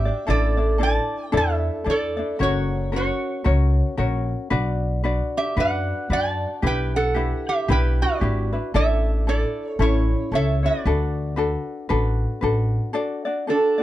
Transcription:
0.00 0.25 G4 medium
0.00 0.25 E5 medium
0.05 0.26 D4 soft
0.05 0.27 G4 soft
0.05 0.27 D5 medium
0.27 0.97 A1 medium
0.27 0.58 D4 medium
0.27 0.57 E4 medium
0.27 0.58 A4 medium
0.27 0.78 A4 medium
0.27 0.56 D5 medium
0.27 0.83 D5 medium
0.57 0.78 D4 soft
0.57 0.79 E4 soft
0.57 0.79 D5 soft
0.78 1.31 D4 medium
0.78 1.32 E4 medium
0.78 1.31 A4 medium
0.78 1.32 D5 medium
0.83 1.32 D5 medium
0.83 1.25 A5 loud
1.25 1.36 G5 loud
1.32 1.68 E2 loud
1.32 1.84 D4 medium
1.32 1.85 E4 medium
1.32 1.83 A4 medium
1.32 1.85 D5 medium
1.37 1.85 A4 medium
1.37 1.90 E5 loud
1.84 2.21 E2 medium
1.84 2.17 D4 medium
1.84 2.17 E4 medium
1.84 2.16 A4 medium
1.84 2.16 D5 medium
1.90 2.38 A4 medium
1.90 2.37 D5 medium
2.17 2.39 D4 soft
2.17 2.40 E4 soft
2.17 2.39 D5 medium
2.39 3.09 F#1 medium
2.39 2.92 C#4 medium
2.39 2.93 F#4 medium
2.39 2.91 A#4 medium
2.39 2.92 C#5 medium
2.39 2.95 C#5 medium
2.44 2.91 F#4 medium
2.92 3.43 C#4 medium
2.92 3.44 F#4 medium
2.92 3.43 A#4 medium
2.92 3.44 C#5 medium
2.96 4.28 F#4 medium
2.96 4.27 C#5 medium
3.44 3.80 C#2 medium
3.44 3.96 C#4 medium
3.44 3.98 F#4 medium
3.44 3.96 A#4 medium
3.44 3.98 C#5 medium
3.97 4.32 A#1 medium
3.97 4.50 C#4 medium
3.97 4.51 F#4 medium
3.97 4.50 A#4 medium
3.97 4.51 C#5 medium
4.50 5.20 B1 medium
4.50 5.04 D4 medium
4.50 5.03 F#4 medium
4.50 5.03 B4 medium
4.50 5.05 D5 medium
5.04 5.57 D4 medium
5.04 5.56 F#4 medium
5.04 5.56 B4 medium
5.04 5.58 D5 medium
5.37 5.56 G4 medium
5.37 5.59 E5 medium
5.57 5.91 F#2 medium
5.57 6.10 D4 medium
5.57 6.10 F#4 medium
5.57 6.10 B4 medium
5.57 6.08 B4 medium
5.57 6.11 D5 medium
5.57 6.13 F#5 medium
6.10 6.44 F#2 medium
6.10 6.63 D4 medium
6.10 6.62 F#4 medium
6.10 6.62 B4 medium
6.10 6.63 D5 medium
6.10 6.61 D5 medium
6.10 6.66 A5 loud
6.62 7.31 B1 medium
6.62 7.15 D4 medium
6.62 7.16 E4 medium
6.62 7.13 G4 medium
6.62 7.15 B4 medium
6.67 6.94 B4 medium
6.67 6.96 G5 loud
6.96 7.44 A4 medium
6.96 7.49 F#5 loud
7.14 7.69 D4 medium
7.14 7.69 E4 medium
7.14 7.67 G4 medium
7.14 7.69 B4 medium
7.49 7.68 G4 medium
7.49 7.70 E5 medium
7.68 8.03 B1 loud
7.68 8.20 D4 medium
7.68 8.21 E4 medium
7.68 8.20 G4 medium
7.68 8.22 B4 medium
7.68 7.99 B4 medium
7.68 8.02 G5 loud
8.02 8.71 F#4 medium
8.02 8.77 D5 medium
8.21 8.55 G#1 medium
8.21 8.52 D4 medium
8.21 8.52 E4 medium
8.21 8.52 G4 medium
8.21 8.51 B4 medium
8.53 8.73 D4 soft
8.53 8.74 E4 soft
8.53 8.74 B4 medium
8.74 9.43 A1 loud
8.74 9.27 D4 medium
8.74 9.27 E4 medium
8.74 9.27 A4 medium
8.74 9.24 A4 medium
8.74 9.27 D5 medium
8.74 9.29 E5 loud
9.27 9.80 D4 medium
9.27 9.79 E4 medium
9.27 9.79 A4 medium
9.27 9.77 A4 medium
9.27 9.80 D5 medium
9.27 9.68 D5 medium
9.68 9.82 C#5 medium
9.79 10.13 A1 medium
9.79 10.32 C#4 medium
9.79 10.32 E4 medium
9.79 10.30 E4 medium
9.79 10.31 A4 medium
9.79 10.32 C#5 medium
9.79 10.35 C#5 medium
10.32 10.66 C#2 medium
10.32 10.64 C#4 medium
10.32 10.63 E4 medium
10.32 10.63 A4 medium
10.32 10.62 C#5 medium
10.32 10.65 E5 medium
10.36 10.63 A4 medium
10.63 10.86 C#4 soft
10.63 10.85 E4 soft
10.63 10.85 C#5 soft
10.63 12.40 D5 medium
10.67 12.41 F#4 medium
10.85 11.54 D2 medium
10.85 11.37 D4 medium
10.85 11.37 F#4 medium
10.85 11.38 A4 medium
10.85 11.35 B4 medium
11.36 11.89 D4 medium
11.36 11.89 F#4 medium
11.36 11.90 A4 medium
11.36 11.88 B4 medium
11.89 12.25 A1 loud
11.89 12.42 D4 medium
11.89 12.42 F#4 medium
11.89 12.43 A4 medium
11.89 12.40 B4 medium
12.41 12.77 A1 medium
12.41 12.93 D4 medium
12.41 12.94 F#4 medium
12.41 12.93 A4 medium
12.41 12.94 B4 medium
12.93 13.26 D4 medium
12.93 13.25 F#4 medium
12.93 13.26 A4 medium
12.93 13.24 D5 medium
13.25 13.47 D4 soft
13.25 13.48 F#4 soft
13.25 13.48 D5 medium
13.47 13.79 D4 medium
13.47 13.82 D4 medium
13.47 13.78 F#4 medium
13.47 13.79 A4 medium
13.47 13.82 A4 medium
13.47 13.77 D5 medium
13.78 13.82 D5 medium

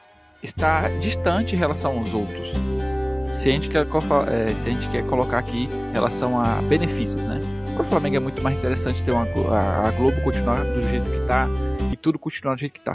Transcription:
0.57 2.49 F1 medium
0.57 0.82 F3 medium
0.57 0.82 C4 medium
0.57 0.82 F4 medium
0.57 0.81 A4 medium
0.82 1.32 F3 medium
0.82 1.32 C4 medium
0.82 1.31 F4 medium
0.82 1.29 A4 medium
1.31 1.56 C4 soft
1.31 1.56 F4 soft
1.31 1.55 A4 medium
1.56 1.80 F3 medium
1.56 1.81 C4 medium
1.56 1.79 F4 medium
1.56 1.79 A4 medium
1.80 2.04 C4 soft
1.80 2.05 F4 soft
1.80 2.04 A4 medium
2.05 2.29 F3 medium
2.05 2.29 C4 medium
2.05 2.29 F4 medium
2.05 2.28 A4 medium
2.29 2.54 C4 soft
2.29 2.54 F4 soft
2.29 2.53 A4 medium
2.53 4.45 C2 medium
2.53 2.78 C3 medium
2.53 2.78 G3 medium
2.53 2.79 C4 medium
2.53 2.78 D4 medium
2.53 2.78 G4 medium
2.79 3.28 C3 medium
2.79 3.50 G3 medium
2.79 3.28 C4 medium
2.79 3.28 D4 medium
2.79 3.27 G4 medium
3.27 3.50 C4 soft
3.27 3.51 D4 soft
3.27 3.51 G4 medium
3.50 3.75 G3 medium
3.50 3.76 C4 medium
3.50 3.76 D4 medium
3.50 3.75 G4 medium
3.76 3.99 C4 soft
3.76 4.00 D4 soft
3.76 4.00 G4 medium
4.00 4.24 C3 medium
4.00 4.25 G3 medium
4.00 4.25 C4 medium
4.00 4.24 D4 medium
4.00 4.22 G4 medium
4.23 4.49 C4 soft
4.23 4.48 D4 soft
4.23 4.48 G4 soft
4.48 6.40 G1 medium
4.48 4.73 G2 medium
4.48 4.73 D3 medium
4.48 4.73 A3 medium
4.48 4.73 B3 medium
4.48 4.72 D4 medium
4.48 4.72 G4 medium
4.73 5.23 G2 medium
4.73 5.22 D3 medium
4.73 5.22 A3 medium
4.73 5.22 B3 medium
4.73 5.22 D4 medium
4.73 5.22 G4 medium
5.22 5.45 A3 soft
5.22 5.46 B3 medium
5.22 5.46 D4 medium
5.22 5.46 G4 medium
5.46 5.71 A3 medium
5.46 5.71 B3 medium
5.46 5.70 D4 medium
5.46 5.69 G4 medium
5.70 5.95 A3 soft
5.70 5.95 B3 soft
5.70 5.95 D4 soft
5.70 5.95 G4 medium
5.95 6.19 G2 medium
5.95 6.19 D3 medium
5.95 6.20 A3 medium
5.95 6.20 B3 medium
5.95 6.19 D4 medium
5.95 6.18 G4 medium
6.19 6.44 A3 soft
6.19 6.44 B3 soft
6.19 6.44 D4 soft
6.19 6.44 G4 soft
6.44 8.35 G1 medium
6.44 6.68 G2 medium
6.44 6.68 D3 medium
6.44 6.68 G3 medium
6.44 6.68 C4 medium
6.44 6.67 D4 medium
6.44 6.67 G4 medium
6.69 7.18 G2 medium
6.69 7.18 D3 medium
6.69 7.17 G3 medium
6.69 7.17 C4 medium
6.69 7.16 D4 medium
6.69 7.16 G4 medium
7.17 7.41 G3 soft
7.17 7.41 C4 soft
7.17 7.42 D4 medium
7.17 7.41 G4 medium
7.42 7.66 G3 medium
7.42 7.66 C4 medium
7.42 7.66 D4 medium
7.42 7.65 G4 medium
7.66 7.90 G3 soft
7.66 7.90 C4 soft
7.66 7.90 D4 medium
7.66 7.90 G4 medium
7.90 8.14 G2 medium
7.90 8.14 D3 medium
7.90 8.15 G3 medium
7.90 8.15 C4 medium
7.90 8.14 D4 medium
7.90 8.13 G4 medium
8.15 8.39 G3 soft
8.15 8.39 C4 soft
8.15 8.39 D4 soft
8.15 8.39 G4 medium
8.38 8.60 F1 medium
8.38 8.63 F3 medium
8.38 8.64 C4 medium
8.38 8.63 F4 medium
8.38 8.83 A4 medium
8.38 8.62 A4 medium
8.63 8.84 F1 medium
8.63 8.86 C4 soft
8.63 8.86 F4 soft
8.63 8.87 A4 soft
8.87 9.08 F1 medium
8.87 9.11 F3 medium
8.87 9.11 C4 medium
8.87 9.11 F4 medium
8.87 9.10 A4 medium
9.11 9.33 F1 medium
9.11 9.35 C4 soft
9.11 9.36 F4 soft
9.11 9.36 A4 soft
9.11 9.77 D5 loud
9.35 9.78 F1 medium
9.35 9.60 F3 medium
9.35 9.60 C4 medium
9.35 9.60 F4 medium
9.35 9.59 A4 medium
9.60 9.84 C4 soft
9.60 9.84 F4 soft
9.60 9.84 A4 medium
9.77 10.05 C5 loud
9.84 10.06 F1 medium
9.84 10.33 F3 medium
9.84 10.32 C4 medium
9.84 10.33 F4 medium
9.84 10.33 A4 medium
10.08 10.30 D2 medium
10.08 10.42 C5 medium
10.32 10.54 C2 medium
10.32 10.57 C3 medium
10.32 10.57 G3 medium
10.32 10.57 C4 medium
10.32 10.57 D4 medium
10.32 10.55 G4 medium
10.42 10.54 B4 medium
10.57 10.78 C2 medium
10.57 10.82 C4 soft
10.57 10.82 D4 soft
10.57 10.81 G4 soft
10.57 11.05 B4 medium
10.81 11.03 C2 medium
10.81 11.06 C3 medium
10.81 11.06 G3 medium
10.81 11.07 C4 medium
10.81 11.07 D4 medium
10.81 11.05 G4 medium
11.05 11.27 C2 medium
11.05 11.30 C4 soft
11.05 11.31 D4 soft
11.05 11.31 G4 soft
11.05 11.28 A4 medium
11.30 11.73 C2 medium
11.30 11.55 G3 medium
11.30 11.55 C4 medium
11.30 11.55 D4 medium
11.30 11.93 G4 medium
11.30 11.54 G4 medium
11.55 11.78 C4 soft
11.55 11.78 D4 soft
11.55 11.79 G4 medium
11.79 11.93 C2 medium
11.79 11.93 C3 medium
11.79 11.93 G3 medium
11.79 11.93 C4 medium
11.79 11.93 D4 medium
11.79 11.93 G4 medium

